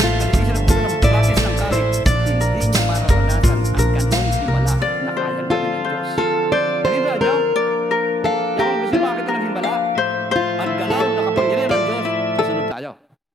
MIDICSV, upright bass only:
0, 0, Header, 1, 2, 480
1, 0, Start_track
1, 0, Key_signature, -1, "major"
1, 0, Tempo, 688073
1, 1434, Time_signature, 4, 2, 24, 8
1, 8871, End_track
2, 0, Start_track
2, 0, Title_t, "Upright bass"
2, 0, Program_c, 0, 32
2, 0, Note_on_c, 0, 33, 86
2, 172, Note_off_c, 0, 33, 0
2, 231, Note_on_c, 0, 31, 94
2, 547, Note_off_c, 0, 31, 0
2, 713, Note_on_c, 0, 33, 108
2, 910, Note_off_c, 0, 33, 0
2, 950, Note_on_c, 0, 33, 93
2, 1148, Note_off_c, 0, 33, 0
2, 1186, Note_on_c, 0, 33, 86
2, 1386, Note_off_c, 0, 33, 0
2, 1434, Note_on_c, 0, 34, 106
2, 1749, Note_off_c, 0, 34, 0
2, 1815, Note_on_c, 0, 33, 87
2, 2091, Note_off_c, 0, 33, 0
2, 2156, Note_on_c, 0, 31, 85
2, 2351, Note_off_c, 0, 31, 0
2, 2397, Note_on_c, 0, 33, 87
2, 2592, Note_off_c, 0, 33, 0
2, 2627, Note_on_c, 0, 34, 92
2, 3023, Note_off_c, 0, 34, 0
2, 3109, Note_on_c, 0, 36, 80
2, 3308, Note_off_c, 0, 36, 0
2, 8871, End_track
0, 0, End_of_file